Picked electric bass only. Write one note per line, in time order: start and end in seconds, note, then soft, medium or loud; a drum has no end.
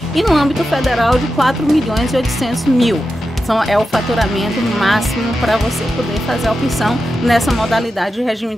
0.00 0.13 E1 medium
0.14 0.27 E1 medium
0.27 0.40 C2 loud
0.42 0.55 E1 medium
0.56 0.82 D2 medium
0.85 0.97 B1 loud
1.00 1.12 E1 medium
1.13 1.25 E1 loud
1.28 1.40 E1 medium
1.43 1.55 E1 medium
1.58 1.82 E1 medium
1.86 1.96 E1 medium
1.97 2.10 F1 loud
2.13 2.25 E1 medium
2.25 2.38 B1 loud
2.41 2.53 E1 medium
2.55 2.67 E1 medium
2.68 2.80 E1 medium
2.82 2.94 E1 medium
2.96 3.21 E1 medium
3.24 3.49 E1 medium
3.66 3.78 E1 medium
3.80 muted picked electric bass stroke soft
3.94 4.20 E1 loud
4.21 4.47 F1 loud
4.50 4.62 A1 medium
4.65 5.03 A#1 loud
5.06 5.31 C2 medium
5.33 5.46 B1 loud
5.47 5.60 D2 loud
5.61 7.41 E1 loud
7.50 7.74 E1 loud